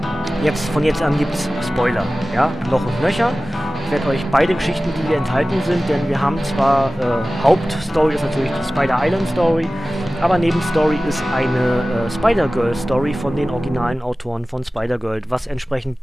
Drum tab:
RD |----------------|----------------|----------------|----------------|
SD |----------------|----o-------o---|----------------|----o-------o---|
T2 |--------------o-|--o--------o-oo-|--------------o-|--o--------o-oo-|
FT |o--o--ooo-o--oo-|o-oo-oooo-----o-|----------------|----------------|
BD |o---o---o---o---|o---o---o---o---|o---o---o---o---|o---o---o---o---|

RD |----------------|----------------|x-----x---------|----------------|
SD |----------------|----------------|----------------|----------------|
T2 |--------------o-|--o--------o-oo-|----------------|----------------|
FT |----------------|----------------|----------------|----------------|
BD |o---o---o---o---|o---o---o---o---|o-----o---------|----------------|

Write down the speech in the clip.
jetzt von jetzt an gibt es Spoiler, ja, noch und nöcher. Ich werde euch beide Geschichten, die hier enthalten sind, denn wir haben zwar äh, Hauptstory ist natürlich die Spider Island Story, aber Nebenstory ist eine äh, Spider-Girl Story von den originalen Autoren von Spider-Girl, was entsprechend